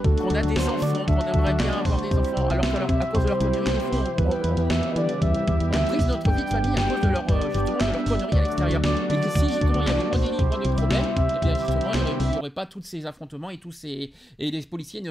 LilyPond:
<<
  \new Staff \with { instrumentName = "Soft synth lead" } { \time 4/4 \key d \mixolydian \tempo 4 = 116 a'4 c''8 d''8 e''4 d''8 c''8~ | c''8. e''8. e''8 c''4 c''4 | b'4 e''8 d''8 e''4 e''4 | g''4 g''4 d''4 e''4 |
d''4 d''8 d''2 c''8~ | c''8. e''8. e''4. c''8 e''8 | }
  \new Staff \with { instrumentName = "Analog synth pad" } { \time 4/4 \key d \mixolydian << { <d d' a'>1 | <c c' g'>1 | <e b'>1 | b1 |
<d a'>1 | <c c' g'>1 | } \\ { fis'1 | e'1~ | e'1 | d'1 |
fis'1 | e'1 | } >> }
  \new Staff \with { instrumentName = "Analog polysynth" } { \time 4/4 \key d \mixolydian <fis a d' fis'>2 <fis a d' fis'>8 <fis a d' fis'>4. | <g c' e' g'>2 <g c' e' g'>8 <g c' e' g'>4. | <g b e' g'>2 <g b e' g'>8 <g b e' g'>4. | <g b d' g'>2 <g b d' g'>8 <g b d' g'>4. |
<fis a d' fis'>2 <fis a d' fis'>8 <fis a d' fis'>4. | <g c' e' g'>2 <g c' e' g'>8 <g c' e' g'>4. | }
  \new Staff \with { instrumentName = "FM bass" } { \clef bass \time 4/4 \key d \mixolydian d,16 r16 d,16 d,16 d,16 r16 d16 r16 d,16 r16 d,16 d,16 c,16 r16 b,,16 r16 | c,16 r16 c,16 c,16 c,16 r16 c16 r16 c,16 r16 c,16 r16 c,16 r16 c,16 r16 | e,16 r16 e,16 e,16 e,16 r16 e16 r16 e,16 r16 e,16 e,16 d,16 r16 c,16 r16 | g,,16 r16 g,,16 g,,16 g,,16 r16 g,16 r16 g,,16 r16 g,,16 r16 g,,16 r16 g,,16 r16 |
d,16 r16 d,16 d,16 d,16 r16 d16 r16 d,16 r16 d,16 d,16 c,16 r16 b,,16 r16 | c,16 r16 c,16 c,16 c,16 r16 c16 r16 c,16 r16 c,16 r16 c,16 r16 c,16 r16 | }
  \new DrumStaff \with { instrumentName = "Drums" } \drummode { \time 4/4 <hh bd>16 hh16 hh16 hh16 <hh sn>16 hh16 hh16 hh16 <hh bd>16 hh16 <hh bd>16 hh16 <hc hh sn>16 hh16 <hho bd>16 hh16 | <hh bd>16 hh16 hh16 hh16 <hh sn>16 hh16 <hh bd>16 hh16 <hh bd>16 hh16 hh16 hh16 <hc hh sn>16 hh16 hho16 hh16 | <hh bd>16 hh16 hh16 hh16 <hh sn>16 hh16 hh16 hh16 <hh bd>16 hh16 <hh bd>16 hh16 <hc hh sn>16 hh16 <hho bd>16 hh16 | <hh bd>16 hh16 hh16 hh16 <hh sn>16 hh16 <hh bd>16 hh16 <hh bd>16 hh16 hh16 hh16 <hc hh sn>16 hh16 hho16 hh16 |
<hh bd>16 hh16 hh16 hh16 <hh sn>16 hh16 hh16 hh16 <hh bd>16 hh16 <hh bd>16 hh16 <hc hh sn>16 hh16 <hho bd>16 hh16 | <hh bd>16 hh16 hh16 hh16 <hh sn>16 hh16 <hh bd>16 hh16 <hh bd>16 hh16 hh16 hh16 <hc hh sn>16 hh16 hho16 hh16 | }
>>